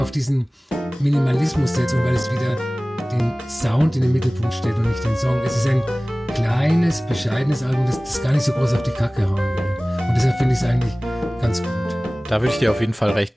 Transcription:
0.71 upright bass F2, grand piano D#4 F4 A4, low bongo, high conga, high timbale, maracas
0.92 high bongo, high conga, high timbale, maracas
1.13 grand piano A#3 A#4, alto saxophone F4, high conga, high timbale, maracas
1.33 alto saxophone G4, high bongo, high conga, low timbale, maracas
1.53 upright bass F2, grand piano F3 F4, alto saxophone A4, high bongo, high conga, high timbale, maracas
1.74 grand piano A#3 A#4, alto saxophone C5, high bongo, high conga, high timbale, maracas
1.95 grand piano A3 A4, high bongo, high conga, maracas
2.15 upright bass G#2, high bongo, low bongo, high conga, high timbale, low timbale, maracas
2.36 grand piano F#4 F#5, high bongo, high conga, high timbale, maracas
2.57 grand piano F#3 F#4, alto saxophone A#4, high bongo, high conga, maracas
2.78 alto saxophone G#4, high conga, high timbale, maracas
2.98 grand piano D#4 D#5, alto saxophone F#4, high bongo, high conga, high timbale, low timbale, maracas
3.19 upright bass C#2, alto saxophone F4, high bongo, high conga, maracas
3.39 grand piano F4 F5, high bongo, high conga, high timbale, maracas
3.60 upright bass D#2, grand piano B3 B4, high conga, high timbale, maracas
3.80 upright bass F#2, high bongo, low bongo, high conga, high timbale, low timbale, maracas
4.01 grand piano F#3 F#4, high bongo, high conga, maracas
4.22 high bongo, high conga, high timbale, maracas
4.43 grand piano C#4 C#5, alto saxophone F#4, high conga, high timbale, maracas
4.63 alto saxophone G#4, high bongo, high conga, low timbale, maracas
4.84 upright bass C#2, grand piano F#3 F#4, alto saxophone A#4, high bongo, high conga, high timbale, maracas
5.05 grand piano C#4 C#5, alto saxophone C#5, high bongo, high conga, high timbale, maracas
5.26 grand piano A#3 A#4, high bongo, high conga, maracas
5.46 upright bass A1, high bongo, low bongo, high conga, high timbale, low timbale, maracas
5.66 grand piano G4 G5, high bongo, high timbale, maracas
5.87 grand piano G3 G4, alto saxophone B4, high bongo, high conga, maracas
6.08 alto saxophone A4, high conga, high timbale, maracas
6.28 grand piano D#4 D#5, alto saxophone G4, high bongo, high conga, high timbale, low timbale, maracas
6.48 upright bass G#1, alto saxophone F#4, high bongo, high conga, maracas
6.70 grand piano G#4 G#5, high bongo, high conga, high timbale, maracas
6.90 upright bass G#1, grand piano D#4 D#5, high conga, high timbale, maracas
7.10 upright bass G1, high bongo, low bongo, high conga, high timbale, maracas
7.31 grand piano G3 G4, high bongo, high conga, low timbale, maracas
7.52 high bongo, high conga, high timbale, maracas
7.73 grand piano D4 D5, alto saxophone G4, high conga, high timbale, maracas
7.93 high bongo, high conga, low timbale, maracas
8.13 upright bass D2, grand piano G3 G4, alto saxophone A#4, high bongo, high conga, high timbale, maracas
8.34 grand piano D4 D5, alto saxophone D5, high bongo, high conga, high timbale, maracas
8.55 grand piano A#3 A#4, high bongo, high conga, maracas
8.75 upright bass C2, high bongo, low bongo, high conga, high timbale, low timbale, maracas
8.96 grand piano G4 G5, high bongo, high timbale, maracas
9.17 grand piano G3 G4, high bongo, high conga, maracas
9.37 alto saxophone C5, high conga, high timbale, maracas
9.57 grand piano C4 C5, high bongo, high conga, high timbale, low timbale, maracas
9.78 upright bass F2, alto saxophone D#5, high bongo, high conga, maracas
9.99 grand piano F4 F5, alto saxophone F#5, high bongo, high conga, high timbale, maracas
10.19 upright bass C2, grand piano C4 C5, high conga, high timbale, maracas
10.40 upright bass A#1, high bongo, low bongo, high conga, high timbale, low timbale, maracas
10.61 grand piano F3 F4, high bongo, high conga, maracas
10.81 high bongo, high conga, high timbale, maracas
11.02 grand piano A#3 A#4, alto saxophone F4, high conga, high timbale, maracas
11.22 high bongo, high conga, low timbale, maracas
11.43 upright bass F2, grand piano F3 F4, alto saxophone A4, high bongo, high conga, high timbale, maracas
11.64 grand piano A#3 A#4, alto saxophone C5, high bongo, high conga, high timbale, maracas
11.84 grand piano A3 A4, high bongo, high conga, maracas
12.04 upright bass D2, high bongo, low bongo, high conga, high timbale, low timbale, maracas
12.25 grand piano F4 F5, high bongo, high timbale, maracas
12.46 upright bass D2, grand piano D4 F4 G#4, alto saxophone D5, high bongo, high conga, high timbale, maracas
12.66 upright bass D2, grand piano D4 F4 G#4, alto saxophone D5, high bongo, high conga, high timbale, maracas
13.08 upright bass D2, grand piano D4 F4 G#4, alto saxophone D5, high bongo, high conga, high timbale, maracas

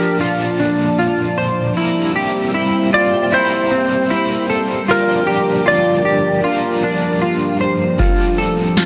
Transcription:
Already playing: overdriven electric guitar F3 A#3 D4, ambient pad F3 A#3 D4 D5 A5, clean electric guitar G4, electric slide guitar A#4
0.18 overdriven electric guitar A#2 D3 F3, clean electric guitar F4
0.23 overdriven electric guitar A#3 D4 A4
0.60 clean electric guitar D4
0.99 clean electric guitar F4
1.38 clean electric guitar C5
1.73 overdriven electric guitar C3 G3, ambient pad G3 C4 G4 C5, clean electric guitar E4, synth texture E5
1.77 overdriven electric guitar A#3 E4 A#4
2.01 synth texture G5
2.16 clean electric guitar G4
2.54 clean electric guitar E4
2.94 clean electric guitar F4, electric slide guitar D5
3.31 overdriven electric guitar C3 G3 A#3 E4 A#4, clean electric guitar E4, electric slide guitar C5
3.71 clean electric guitar C4
4.08 overdriven electric guitar G3 A#3 E4, clean electric guitar E4
4.13 overdriven electric guitar A#4
4.49 clean electric guitar A4, synth texture D5
4.74 synth texture G5
4.85 overdriven electric guitar G2 D3 F3, ambient pad F3 D4 A#4, clean electric guitar F4
4.91 overdriven electric guitar A#3 D4 A#4, electric slide guitar A#4
4.98 synth texture A5
5.27 clean electric guitar G4
5.66 clean electric guitar F4, electric slide guitar D5
6.05 clean electric guitar G4
6.42 overdriven electric guitar G2 D3 F3, clean electric guitar F4
6.47 overdriven electric guitar A#3 D4 A#4
6.83 clean electric guitar D4
7.22 clean electric guitar F4
7.61 clean electric guitar C5
7.98 overdriven electric guitar F3 G3 C4 D4 A4, ambient pad A3 G4 C5, clean electric guitar F4, kick, closed hi-hat
8.38 clean electric guitar A4, closed hi-hat
8.77 clean electric guitar F4, snare, closed hi-hat

